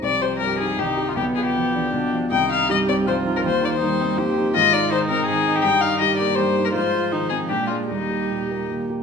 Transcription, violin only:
X:1
M:3/4
L:1/16
Q:1/4=160
K:Cm
V:1 name="Violin"
d2 c2 B2 A2 G3 F | G2 A G6- G z2 | g2 f2 e2 d2 c3 B | c2 d c6- c z2 |
[K:Eb] e2 d2 c2 B2 A3 G | g2 f2 e2 d2 c3 B | c6 A2 G2 F2 | E8 z4 |]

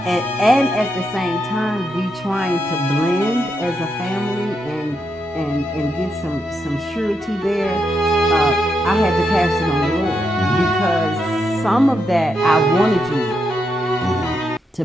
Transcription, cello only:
X:1
M:6/8
L:1/16
Q:3/8=51
K:E
V:1 name="Cello" clef=bass
B,,6 B,,6 | C,6 B,,6 | E,,8- E,,3 z | E,,6 E,,6 |
G,,6 A,,6 | B,,6 B,,6 |]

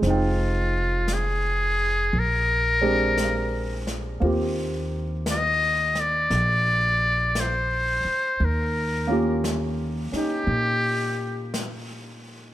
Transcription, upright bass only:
X:1
M:4/4
L:1/8
Q:"Swing" 1/4=58
K:Eb
V:1 name="Upright bass" clef=bass
F,,,4 B,,,4 | E,,4 B,,,3 z | E,,3 z B,,4 |]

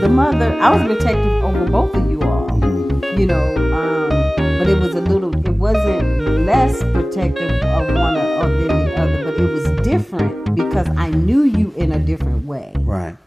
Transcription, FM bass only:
X:1
M:4/4
L:1/16
Q:1/4=111
K:Ab
V:1 name="FM bass" clef=bass
E,,2 E,,2 z F,, z E,, A,,,2 C,,2 B,,,2 A,,,2 | B,,,2 B,,,2 z D,, z B,,, C,,2 B,,,2 z2 D,,2 | E,,2 E,,2 z F,, z E,, A,,,2 C,,2 B,,,2 A,,,2 | B,,,2 B,,,2 z D,, z B,,, C,,2 B,,,2 z2 D,,2 |
E,,2 E,,2 z F,, z E,, A,,, A,, z A,, z A,, z D,, | E,,2 E,,2 z F,, z D,, E,,2 D,,2 z2 D,,2 |]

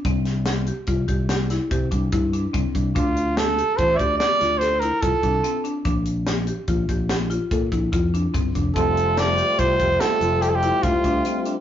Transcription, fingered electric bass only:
X:1
M:7/4
L:1/16
Q:1/4=145
K:F
V:1 name="Fingered electric bass" clef=bass
C,,8 C,,2 C,,6 C,2 C,,2 G,,4 C,, z C,,2 | D,,8 A,,,2 D,,2 z2 D,,6 C,, z C,,2 z4 | B,,,8 B,,,2 B,,,6 B,,2 B,,,2 F,,4 G,,,2 F,,,2 | F,,,8 C,,2 F,,,2 z2 F,,,6 D,, z D,,2 z4 |]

